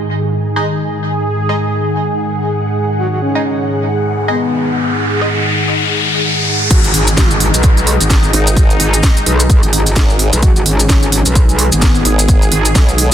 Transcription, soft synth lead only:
2.99 F#4
3.12 F#4
3.22 C#4
4.29 B3
6.71 F#4
6.84 F#4
6.94 G#4
10.43 F#4
10.56 F#4
10.66 C#4
11.72 B3

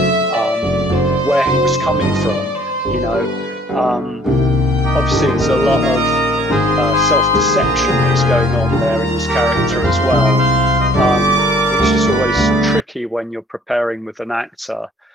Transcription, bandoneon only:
4.84 D#4 G4
5.26 G#4 C5
5.40 A#4 D#5
5.82 C#5 F5
5.95 A#4 D#5
6.37 A#4 C#5
6.51 G#4 C5
6.93 G#4 C5
9.28 G4 A#4
9.71 C5 D#5
9.84 C5 F5
10.25 D#5 G5
10.39 C5 F5
10.81 C5 D#5
10.96 G4 D5
11.37 A#4 D5

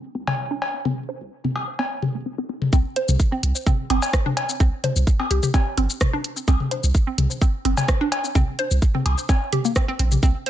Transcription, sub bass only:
0.15 C2
0.27 C2
0.62 G1
0.85 C2
1.21 C2
1.56 C2
2.03 G1
2.73 C2
3.09 C2
3.43 C2
3.90 G1
4.60 C2
4.96 C2
5.31 C2
5.77 G1
6.48 C2
6.84 C2
7.18 C2
7.65 G1
8.35 C2
8.71 C2
9.06 C2
9.99 A#1
10.23 C2

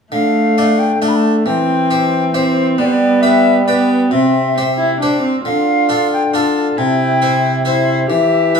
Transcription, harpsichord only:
0.12 D3
0.58 A3 D4 D5
1.02 A3 D4 D5
1.46 E3
1.91 G4 C5
2.34 G4 C5
2.78 G3
3.23 G4 B4
3.68 G4 B4
4.11 C3
4.58 G4 C5
5.02 G4 C5
5.45 D3
5.89 D4 F4 A4
6.34 D4 F4 A4
6.78 C3
7.22 E4 C5
7.65 E4 C5
8.10 E3
8.55 E4 B4

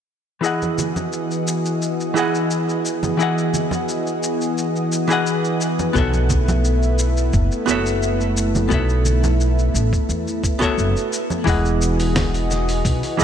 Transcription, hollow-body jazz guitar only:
0.41 E3 E4 G#4 D#5
0.46 F#5
2.14 E3 E4 G#4 D#5
2.19 F#5
3.17 E3 E4 G#4 D#5
3.22 F#5
5.08 E3 E4 G#4 D#5
5.13 F#5
5.93 B3 F#4 A4 C#5
5.98 E5
7.66 B3 F#4 A4 C#5
7.71 E5
8.69 B3 F#4 A4 C#5
8.74 E5
10.59 B3 F#4 A4 C#5
10.64 E5
11.44 E3 E4 G#4 D#5
11.49 F#5
13.17 E3 E4 G#4

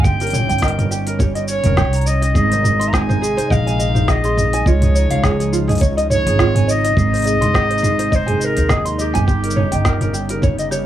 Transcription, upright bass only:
Already playing: G1
0.50 G1
1.66 F1
1.78 C2
2.35 G#1
3.51 A#1
4.66 C#2
5.11 C#2
6.26 G#1
6.97 G#1
7.41 G#1
8.57 D#2
9.15 G1
9.73 G1

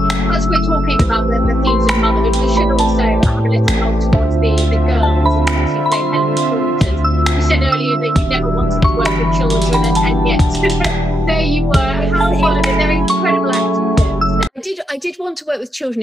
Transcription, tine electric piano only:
Already playing: F#3 C#4 G#4 A4 E5
0.98 A3 E4 G4 B4 C5
1.65 A3 E4 G4 B4 C5
2.55 A3 E4 G4 B4 D5
4.11 D3 D4 F4 C5 E5
5.23 D3 D4 F4 C5 E5
6.13 D3 D4 F4 C5 E5
8.14 E3 D4 F#4 G4 E5
8.81 E3 D4 F#4 G4 E5
9.71 E3 D4 G4 F#5 G5
11.72 F#3 C#4 G#4 A4 E5
12.40 F#3 C#4 G#4 A4 E5
13.29 F#3 C#4 G#4 A4 E5

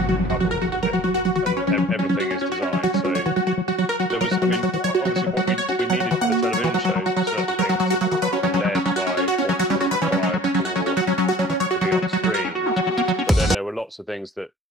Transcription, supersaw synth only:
0.09 F#4
0.30 F#4
0.40 F#4
0.51 A#4
0.62 F#4
0.72 F#4
0.83 A#4
0.93 F#4
1.04 F#4
1.14 F#4
1.25 F#4
1.35 F#4
1.46 B4
1.57 C#4
1.67 C#4
1.78 C#4
1.99 C#4
2.09 C#4
2.20 F#4
2.31 C#4
2.41 C#4
2.52 F#4
2.62 C#4
2.73 C#4
2.83 F#4
2.94 C#4
3.04 C#4
3.15 C#5
3.26 F#4
3.36 F#4
3.47 F#4
3.68 F#4
3.78 F#4
3.89 A#4
4.00 F#4
4.10 F#4
4.21 A#4
4.31 F#4
4.42 F#4
4.52 F#4
4.63 F#4
4.74 F#4
4.84 C#5
4.95 F#4
5.05 F#4
5.16 F#4
5.37 F#4
5.47 F#4
5.58 C#5
5.69 F#4
5.79 F#4
5.90 F#5
6.00 F#4
6.11 F#4
6.21 F#5
6.32 F#4
6.42 F#4
6.53 C#5
6.64 F#4
6.74 F#4
6.85 F#4
7.06 F#4
7.16 F#4
7.27 A#4
7.38 F#4
7.48 F#4
7.59 A#4
7.69 F#4
7.80 F#4
7.90 F#4
8.01 F#4
8.11 F#4
8.22 B4
8.33 C#4
8.43 C#4
8.54 C#4
8.75 C#4
8.85 C#4
8.96 F#4
9.07 C#4
9.17 C#4
9.28 F#4
9.38 C#4
9.49 C#4
9.59 F#4
9.70 C#4
9.81 C#4
9.91 B4
10.02 C#4
10.12 C#4
10.23 C#4
10.44 C#4
10.54 C#4
10.65 F#4
10.76 C#4
10.86 C#4
10.97 F#4
11.07 C#4
11.18 C#4
11.28 F#4
11.39 C#4
11.50 C#4
11.60 C#5
11.71 F#4
11.81 F#4
11.92 F#4
12.13 F#4
12.24 F#4
12.34 A#4
13.29 C#6
13.40 F#5
13.50 F#5

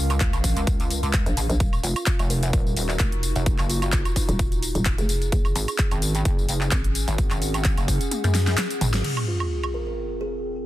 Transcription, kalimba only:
1.84 F4
2.30 A#4
2.43 A#4
2.53 A#4
3.70 F4
4.16 D#4
4.29 D#4
4.98 G#4
9.28 F4
9.74 A#4
9.87 A#4
10.21 G#4

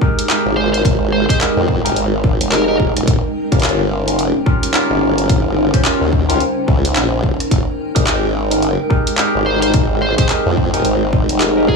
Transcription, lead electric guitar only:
0.57 C5
0.73 C5
1.12 C5
1.29 C5
2.51 A#4
2.68 A#4
9.46 C5
9.62 C5
10.02 C5
10.18 C5
11.68 G#4

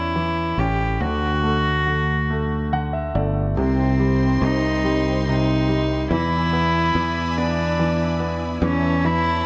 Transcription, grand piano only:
Already playing: E3 C#4 C#5
0.16 E3
0.58 C#4
1.01 D3
1.43 A3
1.86 D3
2.30 A3
2.73 D3 F#5
2.93 E5
3.15 A3 D5
3.57 C3
4.00 G3
4.42 C3
4.84 G3
5.28 C3
5.69 G3
6.12 E3
6.53 B3
6.95 E3
7.38 B3
7.79 E3
8.20 B3
8.62 E3
9.05 E3

